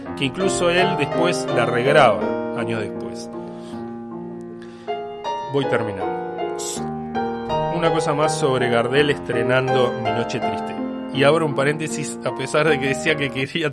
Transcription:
<<
  \new Staff \with { instrumentName = "Grand piano" } { \time 3/4 \key bes \phrygian \tempo 4 = 82 << { r8 <f' d''>8 <a' f''>8 <g' ees''>8 <f' d''>8 <ees' c''>8 | <ees' bes'>2 r4 | r8 <aes' f''>8 <d'' bes''>8 <ces'' aes''>8 <bes' ges''>8 <aes' f''>8 | r8 <bes' g''>8 <ees'' bes''>8 <ces'' aes''>8 <bes' g''>8 <aes' f''>8 |
r8 <g' ees''>8 <c'' g''>8 <a' f''>8 <a' f''>4~ | <a' f''>2 r4 | } \\ { r2. | r2. | r2. | r2. |
r2. | r4. bes''8 g''16 ees''16 des''8 | } >> }
  \new Staff \with { instrumentName = "Grand piano" } { \clef bass \time 3/4 \key bes \phrygian f,8 c8 ees8 c'8 ees8 a8 | bes,8 f8 bes,8 f8 bes,8 f8~ | f4. d'8 f8 f'8 | ees,8 bes,8 ees4 ees8 bes8 |
f,8 c8 a8 ees'8 a8 c'8 | bes,8 f8 bes8 f'8 ees,8 bes,8 | }
>>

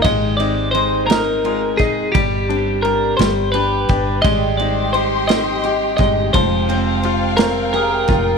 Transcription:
<<
  \new Staff \with { instrumentName = "String section" } { \time 6/8 \key aes \lydian \tempo 4. = 57 r2. | r2. | <g' g'' c'''>2. | <f'' g''>2. | }
  \new Staff \with { instrumentName = "Clean electric guitar" } { \time 6/8 \key aes \lydian ees''8 d''8 c''8 bes'4 aes'8 | g'4 bes'8 c''8 b'4 | ees''8 d''8 c''8 ees''4 ees''8 | c''4. bes'8 bes'4 | }
  \new Staff \with { instrumentName = "Steel-string acoustic guitar" } { \time 6/8 \key aes \lydian g'8 c'8 ees'8 c'8 f'16 r16 ees'8 | <g g'>8 c'8 d'8 r8 g'8 d'8 | <g g'>8 c'8 ees'8 c'8 g'8 ees'8 | <aes g'>8 c'8 f'8 c'8 g'8 f'8 | }
  \new Staff \with { instrumentName = "Grand piano" } { \time 6/8 \key aes \lydian aes8 ees'8 aes8 ees'8 aes8 ees'8 | g8 d'8 g8 g8 d'8 g'8 | aes8 ees'8 g'8 ees'8 g'8 aes8 | f8 c'8 f'8 c'8 aes'8 f'8 | }
  \new Staff \with { instrumentName = "Fretless electric bass" } { \clef bass \time 6/8 \key aes \lydian aes,,2~ aes,,8 f,,8 | g,,4. g,,4 g,,8 | aes,,2~ aes,,8 g,,8 | f,,2~ f,,8 f,,8 | }
  \new DrumStaff \with { instrumentName = "Drums" } \drummode { \time 6/8 <bd cymr>8 cymr8 cymr8 <cymr sn>8 cymr8 <bd cymr>8 | <bd cymr>8 cymr8 cymr8 <cymr sn>8 cymr8 <bd cymr>8 | <bd cymr>8 cymr8 cymr8 <cymr sn>8 cymr8 <bd cymr>8 | <bd cymr>8 cymr8 cymr8 <cymr sn>8 cymr8 <bd cymr>8 | }
>>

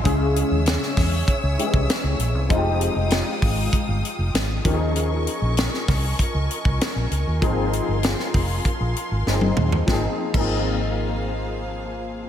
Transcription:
<<
  \new Staff \with { instrumentName = "String section" } { \time 4/4 \key aes \major \tempo 4 = 98 << { <fes'' fes'''>1 | <f'' ees'''>2.~ <f'' ees'''>8 <ees'' des'''>8~ | <ees'' des'''>1 | <f'' c'''>1 |
<bes aes' c'' f''>1 | } \\ { <des'' aes''>1 | <aes g''>2.~ <aes g''>8 <bes' aes''>8~ | <bes' aes''>1~ | <bes' aes''>1 |
r1 | } >> }
  \new Staff \with { instrumentName = "Grand piano" } { \time 4/4 \key aes \major <des aes des' fes' aes'>2~ <des aes des' fes' aes'>8 <fes aes des' fes' g' aes'>4. | <f aes c' ees' f' g'>2.~ <f aes c' ees' f' g'>8 <f bes des' ees' g' aes'>8~ | <f bes des' ees' g' aes'>2.~ <f bes des' ees' g' aes'>8 r8 | <f bes c' ees' aes'>2. <f bes c' ees' aes'>4 |
<f bes c' ees' aes'>16 r8 <f bes c' ees' aes'>2.~ <f bes c' ees' aes'>16 | }
  \new Staff \with { instrumentName = "Fingered electric bass" } { \clef bass \time 4/4 \key aes \major des,8. ees,8 r16 fes,8 r16 des,16 r16 c,16 r16 des,16 bes,,16 c,16 | f,,8. f,,8 r16 aes,,8 r16 g,,16 r16 f,,16 aes,,8 ees,8~ | ees,8. bes,,8 r16 c,8 r16 des,16 r16 c,16 r16 bes,,16 des,16 ees,16 | aes,,8. g,,8 r16 f,,8 r16 bes,,16 r16 aes,,16 g,,8 ees,8 |
aes,,16 r8 aes,,2.~ aes,,16 | }
  \new DrumStaff \with { instrumentName = "Drums" } \drummode { \time 4/4 <hh bd>8 hh8 <hh sn>16 sn16 <hho bd sn>8 <hh bd>8 hh16 bd16 <hh sn>8 hh8 | <hh bd>8 hh8 <hh sn>8 <hho bd>8 <hh bd>8 hh8 <hh sn>8 <hh bd>8 | hh8 hh8 <hh sn>16 sn16 <hho bd sn>8 <hh bd>8 hh16 bd16 <hh sn>8 hh8 | <hh bd>8 hh8 <hh sn>16 sn16 <hho bd>8 <hh bd>8 hh8 sn16 tommh16 toml16 tomfh16 |
<bd sn>8. <cymc bd>16 r4 r4 r4 | }
>>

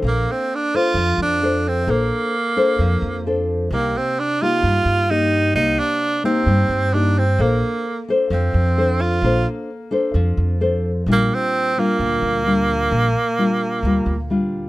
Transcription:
<<
  \new Staff \with { instrumentName = "Nylon-string guitar" } { \time 4/4 \key bes \major \tempo 4 = 130 << { <d' a' c''>4 r8 <d' a' c''>4. <d' a' c''>4 | <d' a' c''>4 r8 <d' a' c''>4. <d' a' c''>4 | <bes ees' g'>4 r8 <bes ees' g'>4. <bes ees' g'>4 | <bes g'>4. <bes ees' g'>4. <bes ees' g'>8 r8 |
<d' a' c''>4 r8 <d' a' c''>4. <d' a' c''>4 | <d' a' c''>4 r8 <d' a' c''>4. <d' a' c''>8 r8 | <g d' f'>4. <g d' f'>4. <g d' f'>4~ | <g d' f'>8 r8 <g d' f'>4 <g d' f'>8 r8 <g d' f'>4 | } \\ { bes2 f2 | bes2 f2 | c2 g2 | c2 g2 |
bes2 f2 | bes2 f2 | bes,2 bes,2 | bes,2 bes,2 | } >> }
  \new Staff \with { instrumentName = "Tenor saxophone" } { \time 4/4 \key bes \major bes8 c'8 d'8 f'4 d'4 c'8 | bes2.~ bes8 r8 | bes8 c'8 d'8 f'4. ees'4 | ees'8 d'4 c'4. d'8 c'8 |
bes4. r8 c'4. f'8~ | f'8 r2. r8 | bes8 c'4 bes2~ bes8~ | bes2. r4 | }
  \new Staff \with { instrumentName = "Upright bass" } { \clef bass \time 4/4 \key bes \major bes,,8 r4. f,8 f,4. | bes,,8 r4. f,8 f,4. | c,8 r4. g,8 g,4. | c,8 r4. g,8 g,4. |
bes,,8 r4. f,8 f,4. | bes,,8 r4. f,8 f,4. | bes,,8 r4. d,8 d,4. | bes,,8 r4. d,8 d,4. | }
>>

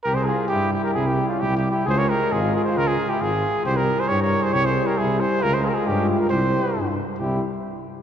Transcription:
<<
  \new Staff \with { instrumentName = "Trumpet" } { \time 2/4 \tempo 4 = 135 bes'16 c''16 aes'8 g'8 g'16 bes'16 | aes'16 g'8 f'16 \tuplet 3/2 { g'8 g'8 g'8 } | c''16 des''16 bes'8 aes'8 aes'16 c''16 | bes'16 aes'8 g'16 aes'4 |
c''16 bes'8 c''16 des''16 des''8 c''16 | des''16 c''8 bes'16 aes'8 c''8 | bes'16 c''16 aes'32 bes'32 aes'16 g'8 g'16 bes'16 | c''4. r8 |
g'8 r4. | }
  \new Staff \with { instrumentName = "Flugelhorn" } { \time 2/4 g'16 aes'16 f'8 e'8 e'16 g'16 | e'16 e'8 des'16 \tuplet 3/2 { e'8 e'8 e'8 } | aes'16 bes'16 g'8 f'8 f'16 aes'16 | f'16 f'8 e'16 f'4 |
g'16 g'8 aes'16 g'16 bes'8 aes'16 | g'16 aes'8 g'16 e'8 aes'8 | f'16 aes'16 f'32 g'32 f'16 des'8 e'16 g'16 | g'4. r8 |
e'8 r4. | }
  \new Staff \with { instrumentName = "Euphonium" } { \time 2/4 e'2~ | e'2 | f'2~ | f'4. r8 |
e'2~ | e'2 | f'2 | e'4. r8 |
e'8 r4. | }
  \new Staff \with { instrumentName = "Euphonium" } { \clef bass \time 2/4 g2~ | g2 | aes2~ | aes4. r8 |
g2~ | g2 | aes2 | g4. r8 |
g8 r4. | }
  \new Staff \with { instrumentName = "Tuba" } { \clef bass \time 2/4 c,4 g,4 | c,4 c,4 | des,4 aes,,4 | des,4 aes,,4 |
c,4 g,4 | c,4 c,4 | des,4 g,4 | c,4 g,4 |
c,8 r4. | }
>>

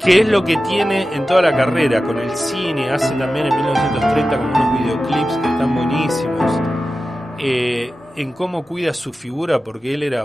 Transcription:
\new Staff \with { instrumentName = "Upright piano" } { \time 6/8 \key a \minor \tempo 4. = 72 << { e''4 a''8 g''4 f''8 | e''2~ e''8 r8 | e''4 a''8 g''8 f''4 | a''4 g''8 gis''4. |
<a,, e, e a c' e' a''>2.~ | <a,, e, e a c' e' a''>2. | } \\ { a,,16 e,16 c'16 e'16 a'16 c''16 a'16 e'16 a'16 c''16 a'16 e'16 | b,,16 b,16 d'16 e'16 gis'16 d''16 gis'16 e'16 gis'16 d''16 gis'16 e'16 | c,16 c16 c'16 e'16 a'16 c''16 d,16 a,16 a16 d'16 a'16 d'16 | e,16 c16 e16 c'16 a'16 e'16 e,16 b,16 e16 d'16 b'16 e'16 |
r2. | r2. | } >> }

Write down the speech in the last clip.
Que es lo que tiene en toda la carrera, con el cine, hace también en 1930 como unos videoclips que están buenísimos, eh, en cómo cuida su figura, porque él era